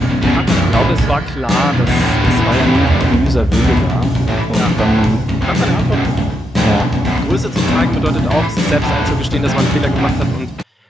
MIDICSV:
0, 0, Header, 1, 7, 480
1, 0, Start_track
1, 0, Key_signature, 2, "minor"
1, 0, Tempo, 505902
1, 936, Time_signature, 4, 2, 24, 8
1, 10088, End_track
2, 0, Start_track
2, 0, Title_t, "Overdriven electric guitar"
2, 0, Program_c, 0, 29
2, 0, Note_on_c, 0, 42, 72
2, 95, Note_off_c, 0, 42, 0
2, 103, Note_on_c, 0, 35, 68
2, 106, Note_on_c, 0, 42, 70
2, 212, Note_off_c, 0, 35, 0
2, 219, Note_off_c, 0, 42, 0
2, 223, Note_on_c, 0, 35, 85
2, 230, Note_on_c, 0, 42, 100
2, 333, Note_off_c, 0, 35, 0
2, 336, Note_off_c, 0, 42, 0
2, 470, Note_on_c, 0, 35, 70
2, 472, Note_on_c, 0, 42, 73
2, 655, Note_off_c, 0, 35, 0
2, 656, Note_off_c, 0, 42, 0
2, 701, Note_on_c, 0, 45, 96
2, 703, Note_on_c, 0, 52, 101
2, 811, Note_off_c, 0, 45, 0
2, 812, Note_off_c, 0, 52, 0
2, 820, Note_on_c, 0, 35, 70
2, 826, Note_on_c, 0, 42, 66
2, 938, Note_off_c, 0, 35, 0
2, 941, Note_off_c, 0, 42, 0
2, 1661, Note_on_c, 0, 35, 65
2, 1664, Note_on_c, 0, 42, 68
2, 1767, Note_off_c, 0, 35, 0
2, 1771, Note_on_c, 0, 40, 83
2, 1779, Note_off_c, 0, 42, 0
2, 1784, Note_on_c, 0, 47, 100
2, 1885, Note_off_c, 0, 40, 0
2, 1892, Note_off_c, 0, 47, 0
2, 1899, Note_on_c, 0, 38, 92
2, 1900, Note_on_c, 0, 45, 91
2, 1905, Note_on_c, 0, 50, 104
2, 2129, Note_off_c, 0, 38, 0
2, 2130, Note_off_c, 0, 45, 0
2, 2132, Note_off_c, 0, 50, 0
2, 2134, Note_on_c, 0, 40, 83
2, 2139, Note_on_c, 0, 47, 101
2, 2247, Note_off_c, 0, 40, 0
2, 2249, Note_off_c, 0, 47, 0
2, 2255, Note_on_c, 0, 45, 87
2, 2266, Note_on_c, 0, 52, 110
2, 2367, Note_off_c, 0, 45, 0
2, 2372, Note_off_c, 0, 52, 0
2, 2374, Note_on_c, 0, 38, 90
2, 2380, Note_on_c, 0, 45, 100
2, 2487, Note_off_c, 0, 38, 0
2, 2490, Note_off_c, 0, 45, 0
2, 2499, Note_on_c, 0, 45, 88
2, 2504, Note_on_c, 0, 52, 99
2, 2609, Note_off_c, 0, 45, 0
2, 2611, Note_off_c, 0, 52, 0
2, 2621, Note_on_c, 0, 42, 83
2, 2630, Note_on_c, 0, 49, 92
2, 2730, Note_off_c, 0, 42, 0
2, 2734, Note_off_c, 0, 49, 0
2, 2745, Note_on_c, 0, 41, 88
2, 2745, Note_on_c, 0, 48, 96
2, 2852, Note_off_c, 0, 41, 0
2, 2852, Note_off_c, 0, 48, 0
2, 2859, Note_on_c, 0, 35, 86
2, 2863, Note_on_c, 0, 42, 100
2, 2968, Note_off_c, 0, 42, 0
2, 2969, Note_off_c, 0, 35, 0
2, 2979, Note_on_c, 0, 35, 58
2, 2979, Note_on_c, 0, 42, 66
2, 3089, Note_off_c, 0, 35, 0
2, 3092, Note_off_c, 0, 42, 0
2, 3100, Note_on_c, 0, 35, 62
2, 3104, Note_on_c, 0, 42, 58
2, 3211, Note_off_c, 0, 35, 0
2, 3218, Note_off_c, 0, 42, 0
2, 3343, Note_on_c, 0, 35, 56
2, 3347, Note_on_c, 0, 42, 65
2, 3456, Note_off_c, 0, 35, 0
2, 3460, Note_off_c, 0, 42, 0
2, 3460, Note_on_c, 0, 40, 85
2, 3470, Note_on_c, 0, 47, 95
2, 3569, Note_off_c, 0, 40, 0
2, 3574, Note_off_c, 0, 47, 0
2, 3590, Note_on_c, 0, 35, 61
2, 3595, Note_on_c, 0, 42, 60
2, 3701, Note_off_c, 0, 35, 0
2, 3704, Note_off_c, 0, 42, 0
2, 3714, Note_on_c, 0, 42, 69
2, 3715, Note_on_c, 0, 35, 60
2, 3818, Note_off_c, 0, 35, 0
2, 3824, Note_off_c, 0, 42, 0
2, 3829, Note_on_c, 0, 35, 57
2, 3834, Note_on_c, 0, 42, 67
2, 3936, Note_off_c, 0, 35, 0
2, 3938, Note_off_c, 0, 42, 0
2, 3947, Note_on_c, 0, 35, 67
2, 3949, Note_on_c, 0, 42, 74
2, 4051, Note_off_c, 0, 35, 0
2, 4055, Note_on_c, 0, 45, 87
2, 4060, Note_off_c, 0, 42, 0
2, 4064, Note_on_c, 0, 52, 96
2, 4167, Note_off_c, 0, 45, 0
2, 4171, Note_off_c, 0, 52, 0
2, 4413, Note_on_c, 0, 35, 63
2, 4419, Note_on_c, 0, 42, 65
2, 4530, Note_off_c, 0, 35, 0
2, 4534, Note_on_c, 0, 38, 81
2, 4536, Note_off_c, 0, 42, 0
2, 4539, Note_on_c, 0, 50, 89
2, 4540, Note_on_c, 0, 45, 85
2, 4767, Note_off_c, 0, 38, 0
2, 4769, Note_off_c, 0, 45, 0
2, 4769, Note_off_c, 0, 50, 0
2, 4778, Note_on_c, 0, 35, 56
2, 4780, Note_on_c, 0, 42, 68
2, 4968, Note_off_c, 0, 35, 0
2, 4969, Note_off_c, 0, 42, 0
2, 5012, Note_on_c, 0, 35, 56
2, 5020, Note_on_c, 0, 42, 69
2, 5127, Note_off_c, 0, 35, 0
2, 5131, Note_on_c, 0, 41, 86
2, 5134, Note_off_c, 0, 42, 0
2, 5138, Note_on_c, 0, 48, 92
2, 5245, Note_off_c, 0, 41, 0
2, 5249, Note_off_c, 0, 48, 0
2, 5254, Note_on_c, 0, 35, 60
2, 5259, Note_on_c, 0, 42, 65
2, 5365, Note_off_c, 0, 35, 0
2, 5365, Note_off_c, 0, 42, 0
2, 5376, Note_on_c, 0, 35, 63
2, 5377, Note_on_c, 0, 42, 65
2, 5495, Note_off_c, 0, 35, 0
2, 5495, Note_off_c, 0, 42, 0
2, 5512, Note_on_c, 0, 35, 59
2, 5518, Note_on_c, 0, 42, 64
2, 5606, Note_off_c, 0, 35, 0
2, 5614, Note_off_c, 0, 42, 0
2, 5617, Note_on_c, 0, 35, 83
2, 5626, Note_on_c, 0, 42, 92
2, 5728, Note_off_c, 0, 35, 0
2, 5733, Note_off_c, 0, 42, 0
2, 5739, Note_on_c, 0, 35, 61
2, 5748, Note_on_c, 0, 42, 70
2, 5856, Note_off_c, 0, 35, 0
2, 5861, Note_off_c, 0, 42, 0
2, 5867, Note_on_c, 0, 35, 65
2, 5876, Note_on_c, 0, 42, 76
2, 5971, Note_off_c, 0, 35, 0
2, 5985, Note_off_c, 0, 42, 0
2, 6230, Note_on_c, 0, 38, 86
2, 6235, Note_on_c, 0, 45, 91
2, 6238, Note_on_c, 0, 50, 96
2, 6455, Note_off_c, 0, 38, 0
2, 6457, Note_off_c, 0, 45, 0
2, 6459, Note_off_c, 0, 50, 0
2, 6463, Note_on_c, 0, 35, 56
2, 6467, Note_on_c, 0, 42, 70
2, 6578, Note_off_c, 0, 35, 0
2, 6580, Note_off_c, 0, 42, 0
2, 6591, Note_on_c, 0, 35, 64
2, 6595, Note_on_c, 0, 42, 71
2, 6683, Note_off_c, 0, 35, 0
2, 6688, Note_off_c, 0, 42, 0
2, 6694, Note_on_c, 0, 35, 85
2, 6699, Note_on_c, 0, 42, 110
2, 6803, Note_off_c, 0, 35, 0
2, 6804, Note_off_c, 0, 42, 0
2, 6814, Note_on_c, 0, 35, 54
2, 6815, Note_on_c, 0, 42, 71
2, 6922, Note_off_c, 0, 35, 0
2, 6924, Note_off_c, 0, 42, 0
2, 6933, Note_on_c, 0, 35, 58
2, 6935, Note_on_c, 0, 42, 65
2, 7043, Note_off_c, 0, 35, 0
2, 7055, Note_off_c, 0, 42, 0
2, 7173, Note_on_c, 0, 42, 70
2, 7175, Note_on_c, 0, 35, 63
2, 7278, Note_off_c, 0, 35, 0
2, 7281, Note_on_c, 0, 40, 90
2, 7286, Note_off_c, 0, 42, 0
2, 7289, Note_on_c, 0, 47, 95
2, 7401, Note_off_c, 0, 40, 0
2, 7402, Note_off_c, 0, 47, 0
2, 7406, Note_on_c, 0, 42, 70
2, 7408, Note_on_c, 0, 35, 58
2, 7519, Note_off_c, 0, 35, 0
2, 7521, Note_off_c, 0, 42, 0
2, 7530, Note_on_c, 0, 35, 66
2, 7532, Note_on_c, 0, 42, 66
2, 7632, Note_off_c, 0, 35, 0
2, 7640, Note_off_c, 0, 42, 0
2, 7643, Note_on_c, 0, 35, 54
2, 7652, Note_on_c, 0, 42, 70
2, 7756, Note_off_c, 0, 35, 0
2, 7757, Note_off_c, 0, 42, 0
2, 7767, Note_on_c, 0, 35, 73
2, 7768, Note_on_c, 0, 42, 78
2, 7872, Note_off_c, 0, 35, 0
2, 7875, Note_off_c, 0, 42, 0
2, 7876, Note_on_c, 0, 45, 92
2, 7879, Note_on_c, 0, 52, 102
2, 7998, Note_off_c, 0, 45, 0
2, 8000, Note_off_c, 0, 52, 0
2, 8250, Note_on_c, 0, 35, 69
2, 8257, Note_on_c, 0, 42, 70
2, 8366, Note_off_c, 0, 35, 0
2, 8368, Note_off_c, 0, 42, 0
2, 8369, Note_on_c, 0, 38, 86
2, 8372, Note_on_c, 0, 45, 84
2, 8378, Note_on_c, 0, 50, 93
2, 8595, Note_off_c, 0, 38, 0
2, 8599, Note_on_c, 0, 35, 62
2, 8603, Note_off_c, 0, 45, 0
2, 8606, Note_on_c, 0, 42, 64
2, 8609, Note_off_c, 0, 50, 0
2, 8798, Note_off_c, 0, 35, 0
2, 8802, Note_off_c, 0, 42, 0
2, 8845, Note_on_c, 0, 35, 55
2, 8848, Note_on_c, 0, 42, 62
2, 8970, Note_off_c, 0, 35, 0
2, 8971, Note_off_c, 0, 42, 0
2, 8975, Note_on_c, 0, 41, 85
2, 8983, Note_on_c, 0, 48, 90
2, 9087, Note_off_c, 0, 41, 0
2, 9090, Note_on_c, 0, 35, 55
2, 9091, Note_off_c, 0, 48, 0
2, 9095, Note_on_c, 0, 42, 66
2, 9200, Note_off_c, 0, 35, 0
2, 9205, Note_off_c, 0, 42, 0
2, 9211, Note_on_c, 0, 35, 63
2, 9216, Note_on_c, 0, 42, 72
2, 9333, Note_off_c, 0, 35, 0
2, 9335, Note_off_c, 0, 42, 0
2, 9344, Note_on_c, 0, 35, 57
2, 9347, Note_on_c, 0, 42, 66
2, 9442, Note_off_c, 0, 35, 0
2, 9447, Note_off_c, 0, 42, 0
2, 9453, Note_on_c, 0, 35, 78
2, 9458, Note_on_c, 0, 42, 93
2, 9566, Note_off_c, 0, 35, 0
2, 9566, Note_off_c, 0, 42, 0
2, 9578, Note_on_c, 0, 42, 67
2, 9579, Note_on_c, 0, 35, 61
2, 9685, Note_off_c, 0, 35, 0
2, 9692, Note_off_c, 0, 42, 0
2, 9696, Note_on_c, 0, 35, 61
2, 9703, Note_on_c, 0, 42, 71
2, 9810, Note_off_c, 0, 35, 0
2, 9818, Note_off_c, 0, 42, 0
2, 10046, Note_on_c, 0, 38, 95
2, 10048, Note_on_c, 0, 45, 93
2, 10054, Note_on_c, 0, 50, 89
2, 10088, Note_off_c, 0, 38, 0
2, 10088, Note_off_c, 0, 45, 0
2, 10088, Note_off_c, 0, 50, 0
2, 10088, End_track
3, 0, Start_track
3, 0, Title_t, "Picked electric bass"
3, 0, Program_c, 1, 34
3, 88, Note_on_c, 1, 23, 83
3, 204, Note_off_c, 1, 23, 0
3, 215, Note_on_c, 1, 23, 99
3, 328, Note_off_c, 1, 23, 0
3, 460, Note_on_c, 1, 23, 78
3, 681, Note_off_c, 1, 23, 0
3, 692, Note_on_c, 1, 33, 101
3, 805, Note_off_c, 1, 33, 0
3, 816, Note_on_c, 1, 23, 85
3, 925, Note_off_c, 1, 23, 0
3, 1651, Note_on_c, 1, 23, 81
3, 1764, Note_off_c, 1, 23, 0
3, 1775, Note_on_c, 1, 28, 93
3, 1886, Note_off_c, 1, 28, 0
3, 1901, Note_on_c, 1, 26, 88
3, 2121, Note_off_c, 1, 26, 0
3, 2135, Note_on_c, 1, 28, 93
3, 2246, Note_off_c, 1, 28, 0
3, 2266, Note_on_c, 1, 33, 93
3, 2372, Note_off_c, 1, 33, 0
3, 2387, Note_on_c, 1, 26, 94
3, 2492, Note_off_c, 1, 26, 0
3, 2512, Note_on_c, 1, 33, 88
3, 2615, Note_off_c, 1, 33, 0
3, 2623, Note_on_c, 1, 30, 90
3, 2730, Note_off_c, 1, 30, 0
3, 2742, Note_on_c, 1, 29, 98
3, 2847, Note_off_c, 1, 29, 0
3, 2852, Note_on_c, 1, 23, 83
3, 2964, Note_off_c, 1, 23, 0
3, 2975, Note_on_c, 1, 23, 64
3, 3086, Note_off_c, 1, 23, 0
3, 3099, Note_on_c, 1, 23, 72
3, 3208, Note_off_c, 1, 23, 0
3, 3338, Note_on_c, 1, 23, 73
3, 3447, Note_off_c, 1, 23, 0
3, 3457, Note_on_c, 1, 28, 88
3, 3567, Note_off_c, 1, 28, 0
3, 3575, Note_on_c, 1, 23, 74
3, 3686, Note_off_c, 1, 23, 0
3, 3701, Note_on_c, 1, 23, 80
3, 3809, Note_off_c, 1, 23, 0
3, 3822, Note_on_c, 1, 23, 68
3, 3930, Note_off_c, 1, 23, 0
3, 3938, Note_on_c, 1, 23, 76
3, 4047, Note_off_c, 1, 23, 0
3, 4059, Note_on_c, 1, 33, 85
3, 4168, Note_off_c, 1, 33, 0
3, 4423, Note_on_c, 1, 23, 71
3, 4530, Note_off_c, 1, 23, 0
3, 4541, Note_on_c, 1, 26, 95
3, 4761, Note_off_c, 1, 26, 0
3, 4784, Note_on_c, 1, 23, 72
3, 5002, Note_off_c, 1, 23, 0
3, 5021, Note_on_c, 1, 23, 76
3, 5129, Note_off_c, 1, 23, 0
3, 5141, Note_on_c, 1, 29, 90
3, 5249, Note_off_c, 1, 29, 0
3, 5262, Note_on_c, 1, 23, 79
3, 5370, Note_off_c, 1, 23, 0
3, 5379, Note_on_c, 1, 23, 77
3, 5488, Note_off_c, 1, 23, 0
3, 5496, Note_on_c, 1, 23, 75
3, 5606, Note_off_c, 1, 23, 0
3, 5619, Note_on_c, 1, 23, 92
3, 5728, Note_off_c, 1, 23, 0
3, 5740, Note_on_c, 1, 23, 73
3, 5849, Note_off_c, 1, 23, 0
3, 5858, Note_on_c, 1, 23, 79
3, 5968, Note_off_c, 1, 23, 0
3, 6221, Note_on_c, 1, 26, 88
3, 6441, Note_off_c, 1, 26, 0
3, 6455, Note_on_c, 1, 23, 79
3, 6566, Note_off_c, 1, 23, 0
3, 6572, Note_on_c, 1, 23, 82
3, 6685, Note_off_c, 1, 23, 0
3, 6690, Note_on_c, 1, 23, 89
3, 6804, Note_off_c, 1, 23, 0
3, 6811, Note_on_c, 1, 23, 69
3, 6921, Note_off_c, 1, 23, 0
3, 6927, Note_on_c, 1, 23, 76
3, 7042, Note_off_c, 1, 23, 0
3, 7174, Note_on_c, 1, 23, 78
3, 7286, Note_off_c, 1, 23, 0
3, 7290, Note_on_c, 1, 28, 87
3, 7404, Note_off_c, 1, 28, 0
3, 7410, Note_on_c, 1, 23, 82
3, 7521, Note_off_c, 1, 23, 0
3, 7527, Note_on_c, 1, 23, 74
3, 7642, Note_off_c, 1, 23, 0
3, 7649, Note_on_c, 1, 23, 73
3, 7760, Note_off_c, 1, 23, 0
3, 7766, Note_on_c, 1, 23, 71
3, 7881, Note_off_c, 1, 23, 0
3, 7888, Note_on_c, 1, 33, 93
3, 8003, Note_off_c, 1, 33, 0
3, 8248, Note_on_c, 1, 23, 74
3, 8362, Note_off_c, 1, 23, 0
3, 8367, Note_on_c, 1, 26, 94
3, 8594, Note_off_c, 1, 26, 0
3, 8609, Note_on_c, 1, 23, 75
3, 8835, Note_off_c, 1, 23, 0
3, 8854, Note_on_c, 1, 23, 72
3, 8966, Note_off_c, 1, 23, 0
3, 8972, Note_on_c, 1, 29, 89
3, 9084, Note_off_c, 1, 29, 0
3, 9101, Note_on_c, 1, 23, 76
3, 9210, Note_off_c, 1, 23, 0
3, 9214, Note_on_c, 1, 23, 80
3, 9326, Note_off_c, 1, 23, 0
3, 9332, Note_on_c, 1, 23, 76
3, 9445, Note_off_c, 1, 23, 0
3, 9452, Note_on_c, 1, 23, 96
3, 9565, Note_off_c, 1, 23, 0
3, 9569, Note_on_c, 1, 23, 74
3, 9683, Note_off_c, 1, 23, 0
3, 9691, Note_on_c, 1, 23, 72
3, 9804, Note_off_c, 1, 23, 0
3, 10088, End_track
4, 0, Start_track
4, 0, Title_t, "Muted distorted electric guitar strokes"
4, 335, Note_on_c, 9, 29, 65
4, 429, Note_off_c, 9, 29, 0
4, 931, Note_on_c, 9, 29, 57
4, 1026, Note_off_c, 9, 29, 0
4, 10088, End_track
5, 0, Start_track
5, 0, Title_t, "Muted overdriven electric guitar strokes"
5, 348, Note_on_c, 9, 29, 64
5, 443, Note_off_c, 9, 29, 0
5, 947, Note_on_c, 9, 29, 60
5, 1042, Note_off_c, 9, 29, 0
5, 3222, Note_on_c, 9, 29, 54
5, 3317, Note_off_c, 9, 29, 0
5, 4182, Note_on_c, 9, 29, 60
5, 4277, Note_off_c, 9, 29, 0
5, 5983, Note_on_c, 9, 29, 60
5, 6078, Note_off_c, 9, 29, 0
5, 7055, Note_on_c, 9, 29, 58
5, 7150, Note_off_c, 9, 29, 0
5, 8005, Note_on_c, 9, 29, 65
5, 8100, Note_off_c, 9, 29, 0
5, 9821, Note_on_c, 9, 29, 54
5, 9916, Note_off_c, 9, 29, 0
5, 10088, End_track
6, 0, Start_track
6, 0, Title_t, "Muted picked electric bass strokes"
6, 336, Note_on_c, 9, 29, 39
6, 431, Note_off_c, 9, 29, 0
6, 930, Note_on_c, 9, 29, 41
6, 1025, Note_off_c, 9, 29, 0
6, 3223, Note_on_c, 9, 29, 41
6, 3318, Note_off_c, 9, 29, 0
6, 4180, Note_on_c, 9, 29, 38
6, 4275, Note_off_c, 9, 29, 0
6, 5980, Note_on_c, 9, 29, 38
6, 6075, Note_off_c, 9, 29, 0
6, 7051, Note_on_c, 9, 29, 39
6, 7146, Note_off_c, 9, 29, 0
6, 8011, Note_on_c, 9, 29, 37
6, 8106, Note_off_c, 9, 29, 0
6, 9826, Note_on_c, 9, 29, 39
6, 9921, Note_off_c, 9, 29, 0
6, 10088, End_track
7, 0, Start_track
7, 0, Title_t, "Drums"
7, 215, Note_on_c, 9, 36, 102
7, 310, Note_off_c, 9, 36, 0
7, 448, Note_on_c, 9, 49, 65
7, 452, Note_on_c, 9, 38, 109
7, 543, Note_off_c, 9, 49, 0
7, 547, Note_off_c, 9, 38, 0
7, 694, Note_on_c, 9, 36, 108
7, 788, Note_off_c, 9, 36, 0
7, 930, Note_on_c, 9, 49, 66
7, 934, Note_on_c, 9, 36, 109
7, 1025, Note_off_c, 9, 49, 0
7, 1028, Note_off_c, 9, 36, 0
7, 1409, Note_on_c, 9, 49, 61
7, 1413, Note_on_c, 9, 38, 116
7, 1504, Note_off_c, 9, 49, 0
7, 1508, Note_off_c, 9, 38, 0
7, 1773, Note_on_c, 9, 36, 89
7, 1868, Note_off_c, 9, 36, 0
7, 1891, Note_on_c, 9, 49, 60
7, 1986, Note_off_c, 9, 49, 0
7, 2133, Note_on_c, 9, 36, 97
7, 2228, Note_off_c, 9, 36, 0
7, 2381, Note_on_c, 9, 38, 61
7, 2476, Note_off_c, 9, 38, 0
7, 2491, Note_on_c, 9, 48, 60
7, 2586, Note_off_c, 9, 48, 0
7, 2609, Note_on_c, 9, 45, 90
7, 2704, Note_off_c, 9, 45, 0
7, 2729, Note_on_c, 9, 43, 92
7, 2824, Note_off_c, 9, 43, 0
7, 2851, Note_on_c, 9, 46, 55
7, 2853, Note_on_c, 9, 36, 104
7, 2946, Note_off_c, 9, 46, 0
7, 2948, Note_off_c, 9, 36, 0
7, 2975, Note_on_c, 9, 36, 81
7, 3070, Note_off_c, 9, 36, 0
7, 3096, Note_on_c, 9, 36, 72
7, 3191, Note_off_c, 9, 36, 0
7, 3334, Note_on_c, 9, 46, 50
7, 3338, Note_on_c, 9, 38, 102
7, 3429, Note_off_c, 9, 46, 0
7, 3433, Note_off_c, 9, 38, 0
7, 3457, Note_on_c, 9, 36, 94
7, 3552, Note_off_c, 9, 36, 0
7, 3578, Note_on_c, 9, 36, 85
7, 3673, Note_off_c, 9, 36, 0
7, 3699, Note_on_c, 9, 36, 71
7, 3794, Note_off_c, 9, 36, 0
7, 3819, Note_on_c, 9, 36, 84
7, 3820, Note_on_c, 9, 46, 57
7, 3914, Note_off_c, 9, 36, 0
7, 3915, Note_off_c, 9, 46, 0
7, 3939, Note_on_c, 9, 36, 80
7, 4034, Note_off_c, 9, 36, 0
7, 4059, Note_on_c, 9, 36, 72
7, 4154, Note_off_c, 9, 36, 0
7, 4300, Note_on_c, 9, 46, 57
7, 4304, Note_on_c, 9, 38, 103
7, 4395, Note_off_c, 9, 46, 0
7, 4399, Note_off_c, 9, 38, 0
7, 4421, Note_on_c, 9, 36, 85
7, 4516, Note_off_c, 9, 36, 0
7, 4542, Note_on_c, 9, 36, 76
7, 4637, Note_off_c, 9, 36, 0
7, 4783, Note_on_c, 9, 36, 88
7, 4787, Note_on_c, 9, 46, 54
7, 4877, Note_off_c, 9, 36, 0
7, 4881, Note_off_c, 9, 46, 0
7, 5021, Note_on_c, 9, 36, 83
7, 5116, Note_off_c, 9, 36, 0
7, 5142, Note_on_c, 9, 36, 71
7, 5236, Note_off_c, 9, 36, 0
7, 5262, Note_on_c, 9, 46, 54
7, 5266, Note_on_c, 9, 38, 101
7, 5357, Note_off_c, 9, 46, 0
7, 5360, Note_off_c, 9, 38, 0
7, 5378, Note_on_c, 9, 36, 79
7, 5473, Note_off_c, 9, 36, 0
7, 5498, Note_on_c, 9, 36, 80
7, 5593, Note_off_c, 9, 36, 0
7, 5620, Note_on_c, 9, 36, 72
7, 5715, Note_off_c, 9, 36, 0
7, 5740, Note_on_c, 9, 36, 88
7, 5744, Note_on_c, 9, 46, 55
7, 5835, Note_off_c, 9, 36, 0
7, 5839, Note_off_c, 9, 46, 0
7, 5858, Note_on_c, 9, 36, 78
7, 5953, Note_off_c, 9, 36, 0
7, 6213, Note_on_c, 9, 46, 51
7, 6217, Note_on_c, 9, 38, 113
7, 6308, Note_off_c, 9, 46, 0
7, 6312, Note_off_c, 9, 38, 0
7, 6453, Note_on_c, 9, 36, 84
7, 6548, Note_off_c, 9, 36, 0
7, 6571, Note_on_c, 9, 36, 85
7, 6666, Note_off_c, 9, 36, 0
7, 6690, Note_on_c, 9, 36, 91
7, 6693, Note_on_c, 9, 46, 52
7, 6785, Note_off_c, 9, 36, 0
7, 6788, Note_off_c, 9, 46, 0
7, 6809, Note_on_c, 9, 36, 85
7, 6904, Note_off_c, 9, 36, 0
7, 6931, Note_on_c, 9, 36, 79
7, 7025, Note_off_c, 9, 36, 0
7, 7054, Note_on_c, 9, 38, 28
7, 7149, Note_off_c, 9, 38, 0
7, 7168, Note_on_c, 9, 46, 52
7, 7172, Note_on_c, 9, 38, 107
7, 7263, Note_off_c, 9, 46, 0
7, 7267, Note_off_c, 9, 38, 0
7, 7289, Note_on_c, 9, 36, 85
7, 7384, Note_off_c, 9, 36, 0
7, 7408, Note_on_c, 9, 36, 84
7, 7503, Note_off_c, 9, 36, 0
7, 7528, Note_on_c, 9, 36, 76
7, 7623, Note_off_c, 9, 36, 0
7, 7646, Note_on_c, 9, 46, 54
7, 7648, Note_on_c, 9, 36, 94
7, 7741, Note_off_c, 9, 46, 0
7, 7743, Note_off_c, 9, 36, 0
7, 7768, Note_on_c, 9, 36, 78
7, 7863, Note_off_c, 9, 36, 0
7, 7887, Note_on_c, 9, 36, 80
7, 7982, Note_off_c, 9, 36, 0
7, 8125, Note_on_c, 9, 46, 59
7, 8129, Note_on_c, 9, 38, 109
7, 8220, Note_off_c, 9, 46, 0
7, 8224, Note_off_c, 9, 38, 0
7, 8247, Note_on_c, 9, 36, 80
7, 8342, Note_off_c, 9, 36, 0
7, 8367, Note_on_c, 9, 36, 76
7, 8462, Note_off_c, 9, 36, 0
7, 8610, Note_on_c, 9, 36, 89
7, 8610, Note_on_c, 9, 46, 55
7, 8705, Note_off_c, 9, 36, 0
7, 8705, Note_off_c, 9, 46, 0
7, 8851, Note_on_c, 9, 36, 83
7, 8946, Note_off_c, 9, 36, 0
7, 8973, Note_on_c, 9, 36, 71
7, 9068, Note_off_c, 9, 36, 0
7, 9087, Note_on_c, 9, 46, 52
7, 9091, Note_on_c, 9, 38, 110
7, 9182, Note_off_c, 9, 46, 0
7, 9186, Note_off_c, 9, 38, 0
7, 9213, Note_on_c, 9, 36, 84
7, 9308, Note_off_c, 9, 36, 0
7, 9332, Note_on_c, 9, 36, 85
7, 9427, Note_off_c, 9, 36, 0
7, 9451, Note_on_c, 9, 36, 73
7, 9545, Note_off_c, 9, 36, 0
7, 9572, Note_on_c, 9, 36, 86
7, 9575, Note_on_c, 9, 46, 57
7, 9667, Note_off_c, 9, 36, 0
7, 9670, Note_off_c, 9, 46, 0
7, 9692, Note_on_c, 9, 36, 74
7, 9787, Note_off_c, 9, 36, 0
7, 10051, Note_on_c, 9, 46, 53
7, 10055, Note_on_c, 9, 38, 104
7, 10088, Note_off_c, 9, 38, 0
7, 10088, Note_off_c, 9, 46, 0
7, 10088, End_track
0, 0, End_of_file